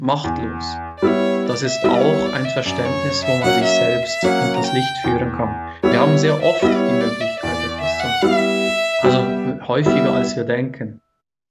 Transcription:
0.24 upright piano E2
0.98 violin D5
1.02 upright piano G3 B3 E4
1.07 violin C#5
1.48 violin D5
1.67 violin E5
1.84 upright piano G3 B3 E4, violin C#5
2.26 violin D5
2.45 violin E5
2.65 upright piano F#2, violin D5
2.85 violin C#5
3.24 violin E5
3.44 upright piano F#3 A#3 C#4, violin F#5
3.63 violin E5
4.05 violin E5
4.22 upright piano F#3 A#3 C#4, violin F#5
4.56 violin A#5
4.64 violin G5
5.04 upright piano E2
5.83 upright piano G3 B3 E4, violin C#5
5.92 violin D5
5.97 violin C#5
6.24 violin D5
6.42 violin E5
6.62 upright piano G3 B3 E4, violin C#5
7.01 violin D5
7.21 violin E5
7.39 upright piano E2, violin D5
7.81 violin E5
7.99 violin F#5
8.21 upright piano G3 B3 E4, violin E5
9.04 upright piano G3 B3 G4
9.83 upright piano G3 B3 E4, violin E5

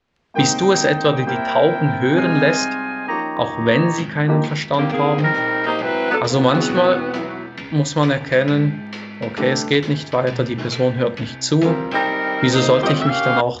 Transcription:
0.34 grand piano G#2 D#3 A#3 C4, trumpet section D#4 C5 G5
0.39 grand piano G4
1.25 grand piano C2 C3 A#3 E4 G4, trumpet section E4 A#4 C5 G5
2.12 grand piano F2 C3
2.16 grand piano G#3 D#4, trumpet section F4 C5 D#5 G#5
2.23 grand piano G3
3.07 grand piano D#2 D#3 F3, trumpet section G4 C#5 D#5 A#5
3.11 grand piano C#4 G4
3.98 upright bass G#1, ride
4.28 grand piano F3 A#3 D#4 G4
4.43 hi-hat pedal, ride
4.73 upright bass G1, saxophone section D#3 A#3 C4 G4, ride
4.89 upright bass C2, saxophone section D#3 A#3 C4 G#4, ride
5.18 saxophone section G3 C4 D#4 A#4, kick, ride
5.34 upright bass A#1, hi-hat pedal
5.64 saxophone section A#3 D#4 G4 C5, ride
5.79 upright bass G#1, saxophone section F#3 C4 E4 B4, ride
6.11 saxophone section F#3 B3 D4 A4
6.24 saxophone section E3 B3 C4 F#4, hi-hat pedal, ride
6.53 upright bass A1, grand piano F#3 B3 E4 G#4, ride
6.68 upright bass E1, ride
7.13 grand piano F#3 B3 E4 B4, hi-hat pedal, ride
7.57 upright bass C#2, ride
8.03 hi-hat pedal, ride
8.32 upright bass G#2, ride
8.48 upright bass G#2, ride
8.92 hi-hat pedal, ride
9.22 ride
9.36 upright bass G2, grand piano A3 D4 G4 B4, ride
9.82 hi-hat pedal, ride
10.12 ride
10.27 upright bass B2, ride
10.57 snare
10.72 hi-hat pedal, ride
11.03 upright bass G2
11.17 upright bass C2, ride
11.61 grand piano G3 C4 F4 A#4, hi-hat pedal, ride
11.91 saxophone section G3 C4 D#4 A#4, kick, ride
12.08 upright bass D#2
12.52 saxophone section A#3 D#4 G4 C5, hi-hat pedal, ride
12.82 grand piano G3 C4 F4 C#5, saxophone section C4 G4 A#4 D#5
12.97 upright bass D#2, saxophone section C#4 G4 A#4 F5, ride

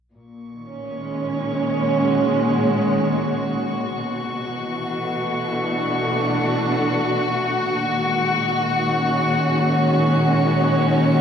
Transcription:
0.14 string section A#2, synth texture C#6
0.54 string section D#3
0.69 string section C#4
0.87 string section G#3
1.87 string section F#4
3.94 string section B2
4.33 string section E3
4.90 string section A3
5.52 string section D4
7.71 string section A#2
7.80 string section D#3
7.86 string section G#3
8.88 string section C#4

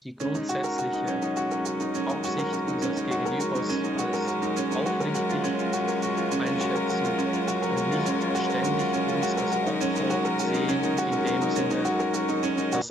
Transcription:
0.20 sub bass D#1, string quartet G#3, grand piano C#4, shaker
0.35 grand piano D#4, shaker
0.49 grand piano F#4, shaker
0.64 string quartet C#4, grand piano A#4, shaker
0.78 grand piano F#4, shaker
0.93 grand piano D#4, shaker
0.98 string quartet F#3
1.08 grand piano C#4, shaker
1.22 grand piano D#4, shaker
1.37 grand piano F#4, shaker
1.51 grand piano A#4, shaker
1.66 grand piano F#4, shaker
1.80 grand piano D#4, string quartet A#4, shaker
1.95 grand piano C#4, shaker
2.10 grand piano D#4, shaker
2.24 grand piano F#4, shaker
2.38 grand piano A#4, shaker
2.53 grand piano F#4, shaker
2.67 grand piano D#4, shaker
2.82 grand piano C#4, shaker
2.97 grand piano D#4, shaker
3.11 grand piano F#4, shaker
3.26 grand piano A#4, shaker
3.40 grand piano F#4, shaker
3.55 grand piano D#4, shaker
3.69 grand piano C#4, shaker
3.84 grand piano D#4, shaker
3.99 grand piano F#4, shaker
4.13 grand piano A#4, shaker
4.28 grand piano F#4, shaker
4.42 grand piano D#4, shaker
4.57 grand piano C#4, shaker
4.71 grand piano D#4, shaker
4.86 sub bass F#1, grand piano F#4, shaker
5.00 grand piano A#4, shaker
5.15 grand piano F#4, shaker
5.29 grand piano F4, shaker
5.44 grand piano C#4, shaker
5.59 grand piano F4, shaker
5.73 grand piano F#4, shaker
5.88 grand piano A#4, shaker
6.02 grand piano F#4, shaker
6.17 grand piano F4, shaker
6.32 grand piano C#4, shaker
6.46 grand piano F4, shaker
6.60 grand piano F#4, shaker
6.75 grand piano A#4, shaker
6.89 grand piano F#4, shaker
7.04 grand piano F4, shaker
7.18 grand piano C#4, shaker
7.33 grand piano F4, shaker
7.48 grand piano F#4, shaker
7.62 grand piano A#4, shaker
7.77 grand piano F#4, shaker
7.91 grand piano F4, shaker
8.06 grand piano C#4, shaker
8.20 grand piano F4, shaker
8.35 grand piano F#4, shaker
8.49 grand piano A#4, shaker
8.64 grand piano F#4, shaker
8.78 grand piano F4, shaker
8.93 grand piano C#4, shaker
9.08 grand piano F4, shaker
9.23 grand piano F#4, shaker
9.37 grand piano A#4, shaker
9.52 grand piano F#4, shaker
9.66 grand piano D#4, shaker
9.81 grand piano C#4, shaker
9.95 grand piano D#4, shaker
10.10 grand piano F#4, shaker
10.25 grand piano A#4, shaker
10.39 grand piano F#4, shaker
10.54 grand piano D#4, shaker
10.69 grand piano C#4, shaker
10.83 grand piano D#4, shaker
10.98 grand piano F#4, shaker
11.12 grand piano A#4, shaker
11.27 grand piano F#4, shaker
11.42 grand piano D#4, shaker
11.56 grand piano C#4, shaker
11.71 grand piano D#4, shaker
11.85 grand piano F#4, shaker
12.00 grand piano A#4, shaker
12.14 grand piano F#4, shaker
12.29 grand piano D#4, shaker
12.43 grand piano C#4, shaker
12.58 grand piano D#4, shaker
12.72 grand piano F#4, shaker

